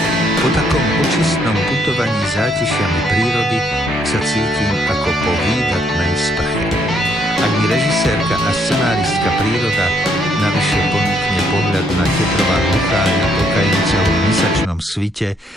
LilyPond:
<<
  \new Staff \with { instrumentName = "Overdriven electric guitar" } { \time 4/4 \key g \lydian \tempo 4 = 180 <a a'>2. r4 | r8 <b b'>4. <cis' cis''>8 <d' d''>8 <e' e''>4 | <d' d''>4 <b b'>8 <b b'>2 r8 | r8 <a a'>4. <b b'>8 <cis' cis''>8 <d' d''>4 |
<b b'>4 <a a'>8 <a a'>2 r8 | r8 <b b'>4. <cis' cis''>8 <d' d''>8 <e' e''>4 | r8 <cis' cis''>4. <e' e''>8 <fis' fis''>8 <g' g''>4 | r8 <b b'>4. <cis' cis''>8 <d' d''>4 <b b'>8~ |
<b b'>2. r4 | r4 <c' c''>4 <d' d''>8 <e' e''>4 <cis' cis''>8~ | <cis' cis''>8 <b b'>8 <a a'>2~ <a a'>8 r8 | }
  \new Staff \with { instrumentName = "Distorted electric guitar" } { \time 4/4 \key g \lydian <a, e a cis' e'>8 <a, e a cis' e'>8 <a, e a cis' e'>8 <a, e a cis' e'>8 <a, e a cis' e'>8 <a, e a cis' e'>8 <a, e a cis' e'>8 <a, e a cis' e'>8 | <g, d g b d'>8 <g, d g b d'>8 r2. | <g, d g b d'>8 <g, d g b d'>8 r2 r8 <d fis a d'>8 | <d fis a d'>8 r2. <d fis a d'>8 |
<d fis a d'>8 r2. <a, e a cis' e'>8 | <a, e a cis' e'>8 r2. <a, e a cis' e'>8 | <a, e a cis' e'>8 r2. <g, d g b d'>8 | <g, d g b d'>8 r2. <g, d g b d'>8 |
<g, d g b d'>8 r2. r8 | <c e g c' e'>8 <c e g c' e'>8 <c e g c' e'>8 <c e g c' e'>8 <c e g c' e'>8 <c e g c' e'>8 <c e g c' e'>8 <c e g c' e'>8 | <a, e a cis' e'>8 <a, e a cis' e'>8 <a, e a cis' e'>8 <a, e a cis' e'>8 <a, e a cis' e'>8 <a, e a cis' e'>8 <a, e a cis' e'>8 <a, e a cis' e'>8 | }
  \new Staff \with { instrumentName = "Picked electric bass" } { \clef bass \time 4/4 \key g \lydian a,,8 a,,8 a,,8 a,8 a,,8 a,,8 g,8 e,8 | g,,8 g,,8 g,,8 g,,8 g,,8 g,,8 g,,8 g,,8 | g,,8 g,,8 g,,8 g,,8 g,,4 cis,8 d,8 | d,8 d,8 d,8 d,8 d,8 d,8 d,8 d,8 |
d,8 d,8 d,8 d,8 d,4 d,8 a,,8 | a,,8 a,,8 a,,8 a,,8 a,,8 a,,8 a,,8 a,,8 | a,,8 a,,8 a,,8 a,,8 a,,4 fis,,8 g,,8 | g,,8 g,,8 g,,8 g,,8 g,,8 g,,8 g,,8 g,,8 |
g,,8 g,,8 g,,8 g,,8 g,,4 g,,8 b,,8 | c,8 c,8 c,8 c8 c,8 c,8 a,8 b,,8 | a,,8 a,,8 a,,8 a,8 a,,8 a,,8 g,8 cis,8 | }
  \new DrumStaff \with { instrumentName = "Drums" } \drummode { \time 4/4 cymc4 <cymc sn>8 bd8 <cymc bd>4 <cymc sn>8 sn8 | r4 r4 r4 r4 | r4 r4 r4 r4 | r4 r4 r4 r4 |
r4 r4 r4 r4 | <cymc bd>4 cymc4 <cymc sn>4 cymc4 | <cymc bd>4 cymc4 <cymc sn>4 cymc4 | cymc4 cymc4 <cymc sn>4 cymc4 |
<cymc bd>4 cymc4 <cymc sn>4 sn8 sn8 | <cymc bd>4 <cymc sn>8 bd8 <cymc bd>4 <cymc sn>8 bd8 | <cymc bd>4 <cymc sn>8 bd8 <cymc bd>4 <cymc sn>8 bd8 | }
>>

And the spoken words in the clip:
Po takom očistnom putovaní zátišiami prírody sa cítim ako po výdatnej sprche. Ak mi režisérka a scenáristka príroda navyše ponúkne pohľad na tetrova hlucháňa tokajúceho v mesačnom svite